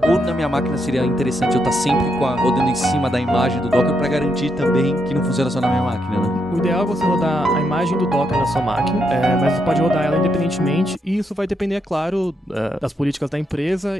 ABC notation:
X:1
M:3/4
L:1/16
Q:1/4=67
K:Ebm
V:1 name="Grand piano"
e6 g b a2 b a | g2 f2 e4 B4 | g6 b2 c'3 a | b g a f g e f e d4 |]
V:2 name="Grand piano"
E,,2 [G,B,G]2 [G,B,G]2 [G,B,G]2 [G,B,G]2 [G,B,G]2 | G,,2 [G,B,G]2 [G,B,G]2 [G,B,G]2 [G,B,G]2 [G,B,G]2 | G,,2 [G,B,G]2 [G,B,G]2 [G,B,G]2 [G,B,G]2 [G,B,G]2 | B,,,2 [G,DG]2 [G,DG]2 [G,DG]2 [G,DG]2 [G,DG]2 |]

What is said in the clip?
Ou na minha máquina seria interessante eu estar tá sempre com a, rodando em cima da imagem do Docker para garantir também que não funciona só na minha máquina, né? O ideal é você rodar a imagem do Docker na sua máquina, é, mas você pode rodar ela independentemente e isso vai depender, é claro, é, das políticas da empresa